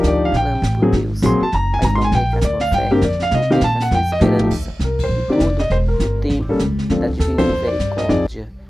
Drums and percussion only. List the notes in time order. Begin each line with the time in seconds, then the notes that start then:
0.04 snare, hi-hat pedal
0.34 brush sweep, snare
0.63 snare, hi-hat pedal
0.93 brush sweep, snare
1.22 snare, hi-hat pedal
1.52 brush sweep, snare
1.82 snare, hi-hat pedal
2.01 snare
2.12 brush sweep, snare
2.41 snare, hi-hat pedal
2.60 snare
2.72 brush sweep, snare
3.02 snare, hi-hat pedal
3.12 snare
3.20 snare
3.21 snare
3.31 brush sweep, snare
3.42 snare
3.52 snare
3.61 snare, hi-hat pedal
3.80 snare
3.91 brush sweep, snare
4.21 hi-hat pedal, mid tom
4.39 mid tom
4.51 brush sweep, kick, snare, crash
4.80 snare, hi-hat pedal
4.99 kick, ride
5.10 brush sweep
5.40 snare, hi-hat pedal
5.59 snare
5.70 brush sweep, snare
6.00 snare, hi-hat pedal
6.29 brush sweep, snare
6.59 snare, hi-hat pedal
6.79 snare
6.89 brush sweep, snare
7.08 kick
7.20 snare, hi-hat pedal
7.38 kick, ride
7.50 brush sweep
7.80 snare, hi-hat pedal
7.98 snare
8.10 brush sweep, snare